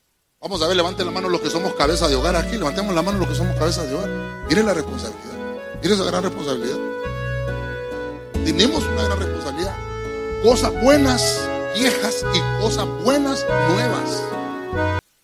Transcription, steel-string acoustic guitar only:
0.97 1.22 A3 soft
0.97 1.22 B3 soft
0.97 1.22 C#4 soft
0.97 1.22 E4 soft
1.42 1.66 A3 medium
1.42 1.66 B3 soft
1.42 1.66 C#4 soft
1.42 1.66 E4 soft
2.27 2.52 F#3 soft
2.27 2.52 A3 soft
2.27 2.52 D4 soft
2.27 2.52 E4 medium
2.71 2.95 F#3 medium
2.71 2.95 A3 soft
2.71 2.95 D4 soft
2.71 2.95 E4 medium
3.55 3.80 F#3 soft
3.55 3.80 B3 soft
3.55 3.80 D#4 soft
3.55 3.80 F#4 medium
3.99 4.23 F#3 medium
3.99 4.23 B3 soft
3.99 4.23 D#4 soft
3.99 4.24 F#4 soft
4.87 5.11 G#3 soft
4.87 5.11 B3 soft
4.87 5.11 E4 soft
4.87 5.11 F#4 soft
5.31 5.56 G#3 soft
5.31 5.56 B3 soft
5.31 5.56 E4 soft
5.31 5.56 F#4 soft
6.17 6.42 A3 soft
6.17 6.42 C#4 soft
6.17 6.42 E4 soft
6.17 6.43 A4 medium
6.61 6.86 A3 soft
6.61 6.86 C#4 medium
6.61 6.86 E4 soft
6.61 6.86 A4 soft
7.48 7.72 B3 medium
7.48 7.72 D4 soft
7.48 7.72 F#4 soft
7.48 7.72 A4 medium
7.91 8.15 B3 soft
7.91 8.15 D4 soft
7.91 8.16 F#4 soft
7.91 8.15 A4 medium
8.34 8.69 A3 medium
8.34 8.69 C#4 medium
8.34 8.69 E4 medium
8.34 8.69 A4 loud
8.78 9.01 B3 soft
8.78 9.01 D4 soft
8.78 9.01 E4 soft
8.78 9.01 G#4 medium
9.19 9.43 B3 medium
9.19 9.43 D4 soft
9.19 9.43 E4 soft
9.19 9.43 G#4 medium
10.04 10.29 A3 soft
10.04 10.29 C#4 soft
10.04 10.29 E4 soft
10.04 10.29 A4 medium
10.49 10.73 A3 soft
10.49 10.73 C#4 soft
10.49 10.73 E4 soft
10.49 10.73 A4 medium
11.36 11.60 B3 soft
11.36 11.60 C#4 soft
11.36 11.60 E4 soft
11.36 11.60 G#4 medium
11.80 12.04 B3 medium
11.80 12.03 C#4 soft
11.80 12.04 E4 soft
11.80 12.04 G#4 medium
12.65 12.88 B3 medium
12.65 12.88 C#4 medium
12.65 12.88 E4 soft
12.65 12.89 G#4 medium
13.08 13.30 B3 medium
13.08 13.31 C#4 soft
13.08 13.31 E4 medium
13.08 13.31 G#4 medium
13.89 14.13 B3 medium
13.89 14.13 C#4 soft
13.89 14.13 D#4 medium
13.89 14.13 F#4 medium
14.32 14.55 B3 medium
14.32 14.55 C#4 medium
14.32 14.56 D#4 medium
14.32 14.56 F#4 medium

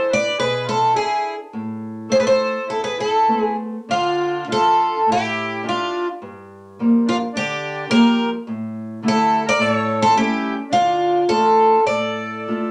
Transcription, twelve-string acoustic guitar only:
0.00 0.12 C5 medium
0.13 0.39 D5 medium
0.40 0.68 B4 medium
0.69 0.96 A4 medium
0.96 1.36 G#4 medium
2.12 2.17 C5 medium
2.20 2.25 B4 medium
2.27 2.70 C5 medium
2.70 2.84 A4 medium
2.84 2.98 B4 medium
3.00 3.40 A4 medium
3.40 3.55 G#4 medium
3.91 4.45 F4 medium
4.52 5.11 A4 medium
5.12 5.68 G4 medium
5.69 6.07 F4 medium
7.09 7.16 F4 medium
7.37 7.90 G4 medium
7.91 8.29 A#4 medium
9.08 9.45 A4 medium
9.49 9.62 D5 loud
9.62 10.02 C#5 loud
10.02 10.16 A4 medium
10.17 10.55 G4 medium
10.73 11.31 F4 medium
11.29 11.86 A4 medium
11.87 12.71 D5 medium

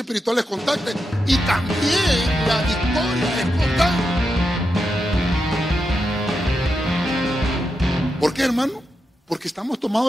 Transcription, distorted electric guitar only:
1.31 1.50 F2 loud
1.31 1.51 F3 loud
1.51 1.66 F2 medium
1.69 2.06 G#2 medium
1.69 2.07 G#3 loud
2.07 2.26 F2 medium
2.07 2.26 F3 loud
2.27 2.64 D#3 loud
2.27 2.65 D#4 loud
2.64 2.83 F3 medium
2.64 2.84 F4 loud
2.84 3.22 B2 medium
2.84 3.23 B3 loud
3.22 3.41 A#2 loud
3.22 3.42 A#3 loud
3.42 3.57 F2 medium
3.61 3.79 C3 loud
3.61 3.80 C4 loud
3.80 4.18 F2 loud
3.80 4.18 F3 loud
4.19 4.37 A#2 loud
4.19 4.37 A#3 loud
4.37 4.55 F2 loud
4.37 4.56 F3 loud
4.56 4.72 F2 medium
4.75 5.13 G#2 loud
4.75 5.14 G#3 loud
5.14 5.32 F2 loud
5.14 5.33 F3 loud
5.32 5.70 D#3 medium
5.32 5.70 D#4 loud
5.71 5.89 F3 medium
5.71 5.90 F4 loud
5.89 6.27 G#2 medium
5.89 6.28 G#3 loud
6.28 6.47 F2 medium
6.28 6.47 F3 loud
6.47 6.65 C3 medium
6.47 6.66 C4 loud
6.66 6.85 D#3 medium
6.66 6.85 D#4 loud
6.87 7.04 F2 medium
6.87 7.05 F3 loud
7.05 7.42 C3 medium
7.05 7.42 C4 medium
7.43 7.54 F2 medium
7.43 7.55 C3 loud
7.43 7.55 F3 loud
7.81 7.96 F2 medium
7.81 7.96 C3 loud
7.81 7.97 F3 loud

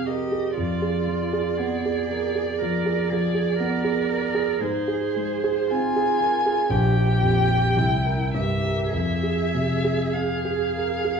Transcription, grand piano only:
0.00 0.59 C3 soft
0.00 0.59 C4 soft
0.00 0.32 G#4 soft
0.07 0.32 A#4 soft
0.32 0.57 G#4 soft
0.57 2.58 F2 soft
0.82 1.23 G#4 soft
1.07 1.48 F3 soft
1.33 1.74 G#4 soft
1.59 2.00 B3 soft
1.85 2.26 G#4 soft
2.10 2.36 A#4 soft
2.35 2.76 G#4 soft
2.62 3.01 F3 soft
2.86 3.26 G#4 soft
3.11 3.51 F3 soft
3.35 3.74 G#4 soft
3.60 4.00 B3 soft
3.84 4.25 G#4 soft
4.10 4.35 A#4 soft
4.35 4.61 G#4 soft
4.61 6.67 G#2 soft
4.88 5.33 G#4 soft
5.16 5.61 G#3 soft
5.44 5.87 G#4 soft
5.71 6.12 C4 soft
5.96 6.36 G#4 soft
6.21 6.46 A#4 soft
6.46 6.71 G#4 soft
6.70 7.74 A#1 medium
6.96 7.38 G4 soft
7.21 7.66 F2 soft
7.49 7.77 G4 soft
7.76 8.90 C2 soft
8.05 8.52 A#4 soft
8.34 8.82 G2 soft
8.63 8.94 A#4 soft
8.93 11.19 F2 soft
9.23 9.72 G#4 soft
9.54 10.03 C3 soft
9.84 10.33 G#4 soft
10.15 10.63 C4 soft
10.45 10.93 G#4 soft
10.75 11.05 A#4 soft
11.04 11.19 G#4 soft

